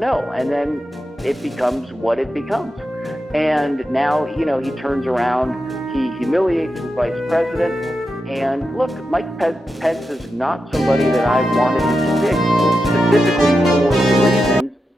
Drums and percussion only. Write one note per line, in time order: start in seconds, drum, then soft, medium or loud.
0.12 concert bass drum medium
0.39 snare soft
0.65 concert bass drum medium
0.92 snare soft
1.18 concert bass drum medium
1.18 snare soft
1.71 concert bass drum medium
1.71 snare soft
2.24 concert bass drum medium
2.51 snare soft
2.77 concert bass drum medium
3.04 snare soft
3.30 concert bass drum medium
3.56 snare soft
3.83 concert bass drum medium
4.10 snare soft
4.36 concert bass drum medium
4.63 snare soft
4.89 concert bass drum medium
5.16 snare soft
5.43 concert bass drum medium
5.69 snare soft
5.95 concert bass drum medium
6.22 snare soft
6.48 concert bass drum medium
6.75 snare soft
7.02 concert bass drum medium
7.29 snare soft
7.55 concert bass drum medium
7.82 snare soft
8.08 concert bass drum medium
8.35 snare soft
8.61 concert bass drum medium
8.88 snare soft
9.14 concert bass drum medium
9.40 snare soft
9.67 concert bass drum medium
9.67 snare soft
10.20 concert bass drum medium
10.20 snare soft
10.73 concert bass drum loud
10.73 snare medium
10.73 crash medium
10.99 snare medium
11.13 snare medium
11.26 concert bass drum medium
11.52 snare medium
11.78 concert bass drum loud
11.78 snare medium
12.31 concert bass drum medium
12.31 snare medium
12.58 snare medium
12.71 snare medium
12.84 concert bass drum loud
12.84 snare medium
12.84 crash soft
13.11 snare medium
13.24 snare medium
13.38 concert bass drum medium
13.64 snare medium
13.90 concert bass drum loud
13.90 snare medium
14.44 concert bass drum medium
14.44 snare medium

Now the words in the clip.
know. And then it becomes what it becomes. And now you know he turns around he humiliates his vice president. And look mike pence is not somebody that i wanted him to pick specifically for the reasons